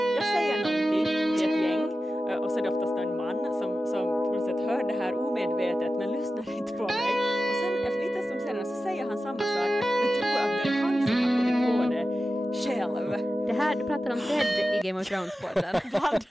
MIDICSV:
0, 0, Header, 1, 3, 480
1, 0, Start_track
1, 0, Key_signature, 5, "minor"
1, 0, Tempo, 834492
1, 827, Time_signature, 12, 3, 24, 8
1, 8524, End_track
2, 0, Start_track
2, 0, Title_t, "Overdriven electric guitar"
2, 0, Program_c, 0, 29
2, 0, Note_on_c, 0, 71, 65
2, 106, Note_off_c, 0, 71, 0
2, 119, Note_on_c, 0, 68, 73
2, 346, Note_off_c, 0, 68, 0
2, 370, Note_on_c, 0, 63, 60
2, 591, Note_off_c, 0, 63, 0
2, 604, Note_on_c, 0, 63, 74
2, 1061, Note_off_c, 0, 63, 0
2, 3968, Note_on_c, 0, 71, 89
2, 4917, Note_off_c, 0, 71, 0
2, 4917, Note_on_c, 0, 68, 89
2, 5376, Note_off_c, 0, 68, 0
2, 5411, Note_on_c, 0, 68, 68
2, 5633, Note_off_c, 0, 68, 0
2, 5650, Note_on_c, 0, 71, 76
2, 5873, Note_off_c, 0, 71, 0
2, 5881, Note_on_c, 0, 68, 79
2, 6108, Note_off_c, 0, 68, 0
2, 6125, Note_on_c, 0, 61, 74
2, 6350, Note_off_c, 0, 61, 0
2, 6367, Note_on_c, 0, 59, 92
2, 6824, Note_off_c, 0, 59, 0
2, 8289, Note_on_c, 0, 75, 74
2, 8524, Note_off_c, 0, 75, 0
2, 8524, End_track
3, 0, Start_track
3, 0, Title_t, "Tonewheel organ"
3, 0, Program_c, 1, 16
3, 0, Note_on_c, 1, 56, 62
3, 0, Note_on_c, 1, 59, 63
3, 0, Note_on_c, 1, 63, 62
3, 0, Note_on_c, 1, 71, 58
3, 806, Note_off_c, 1, 63, 0
3, 806, Note_off_c, 1, 71, 0
3, 807, Note_off_c, 1, 59, 0
3, 808, Note_off_c, 1, 56, 0
3, 823, Note_on_c, 1, 59, 59
3, 825, Note_on_c, 1, 68, 65
3, 826, Note_on_c, 1, 63, 62
3, 828, Note_on_c, 1, 71, 62
3, 3684, Note_off_c, 1, 59, 0
3, 3685, Note_off_c, 1, 63, 0
3, 3685, Note_off_c, 1, 68, 0
3, 3686, Note_off_c, 1, 71, 0
3, 3719, Note_on_c, 1, 61, 67
3, 3720, Note_on_c, 1, 56, 67
3, 3723, Note_on_c, 1, 64, 66
3, 3723, Note_on_c, 1, 73, 65
3, 6572, Note_off_c, 1, 56, 0
3, 6572, Note_off_c, 1, 61, 0
3, 6573, Note_off_c, 1, 73, 0
3, 6574, Note_off_c, 1, 64, 0
3, 6582, Note_on_c, 1, 57, 63
3, 6585, Note_on_c, 1, 71, 60
3, 6586, Note_on_c, 1, 64, 61
3, 6587, Note_on_c, 1, 63, 57
3, 6824, Note_off_c, 1, 71, 0
3, 6825, Note_off_c, 1, 63, 0
3, 6826, Note_off_c, 1, 57, 0
3, 6828, Note_off_c, 1, 64, 0
3, 6829, Note_on_c, 1, 59, 55
3, 6831, Note_on_c, 1, 71, 61
3, 6832, Note_on_c, 1, 63, 59
3, 6833, Note_on_c, 1, 56, 56
3, 8524, Note_off_c, 1, 56, 0
3, 8524, Note_off_c, 1, 59, 0
3, 8524, Note_off_c, 1, 63, 0
3, 8524, Note_off_c, 1, 71, 0
3, 8524, End_track
0, 0, End_of_file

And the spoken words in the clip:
Jag säger någonting i ett gäng, eh, och så är det oftast en man som, som på något sätt hör det här omedvetet, men lyssnar inte på mig. Och sen en liten stund senare så säger han samma sak, men tror att det är han som har kommit på det själv. Det här, du pratar om Ted i Game of Thrones-podden.